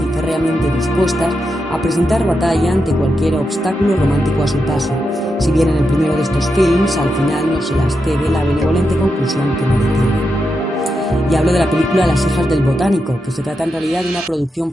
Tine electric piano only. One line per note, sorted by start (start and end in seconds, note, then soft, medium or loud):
0.00 0.40 A#3 medium
0.00 0.40 D4 medium
0.00 0.41 D#4 medium
0.00 0.41 F4 medium
0.59 1.50 A#3 medium
0.59 1.51 D4 medium
0.59 1.51 D#4 medium
0.59 1.51 F4 medium
1.83 2.18 A#3 medium
1.83 2.19 D4 medium
1.83 2.19 D#4 medium
1.83 2.20 F4 medium
2.19 2.77 A#3 medium
2.19 2.78 D#4 medium
2.19 2.78 E4 medium
2.19 2.78 G#4 medium
2.90 3.70 G#3 loud
2.90 3.70 C4 loud
2.90 3.70 D#4 loud
2.90 3.71 G4 loud
3.97 4.12 G#3 medium
3.97 4.12 C4 medium
3.97 4.12 D#4 medium
3.97 4.13 A#4 medium
4.17 5.22 G#3 medium
4.17 5.22 C4 medium
4.17 4.70 D#4 medium
4.17 4.24 F#4 medium
4.25 4.73 G4 medium
4.70 4.88 C5 medium
4.70 4.88 G#5 medium
4.89 5.05 G#4 medium
4.89 5.04 F5 medium
5.06 5.24 F4 medium
5.06 5.24 D5 medium
5.25 5.41 D#4 medium
5.25 5.58 C5 medium
5.41 6.55 A#3 medium
5.41 6.56 D4 medium
5.41 6.56 D#4 medium
5.41 6.56 F4 medium
6.83 6.97 A#3 medium
6.83 6.98 D4 medium
6.83 6.98 D#4 medium
6.83 6.98 G4 medium
7.02 7.90 A#3 medium
7.02 7.91 D4 medium
7.02 7.91 D#4 medium
7.02 7.91 F4 medium
8.26 8.53 A#3 medium
8.26 8.53 D#4 medium
8.26 8.54 E4 medium
8.26 8.54 G#4 medium
8.61 9.41 G#3 loud
8.61 9.42 C4 loud
8.61 9.42 D#4 medium
8.61 9.42 G4 loud
9.69 9.83 G#3 medium
9.69 9.83 C4 medium
9.69 9.84 D#4 medium
9.69 9.84 G4 medium
9.87 10.93 G#3 medium
9.87 10.93 C4 medium
9.87 10.94 D#4 medium
9.87 10.41 A#4 medium
10.41 10.59 G4 medium
10.41 10.59 D#5 medium
10.60 10.76 G#4 medium
10.60 10.75 F5 medium
10.77 10.95 A#4 medium
10.77 10.95 G5 medium
10.96 11.30 G4 medium
10.96 11.30 D#5 medium
11.11 12.19 A#3 medium
11.11 12.19 D4 medium
11.11 12.19 D#4 medium
11.11 12.19 F4 loud
12.20 12.38 D4 medium
12.20 12.38 A#4 medium
12.39 12.72 A#3 medium
12.39 12.72 G4 medium
12.75 13.08 G3 medium
12.75 13.08 D#4 medium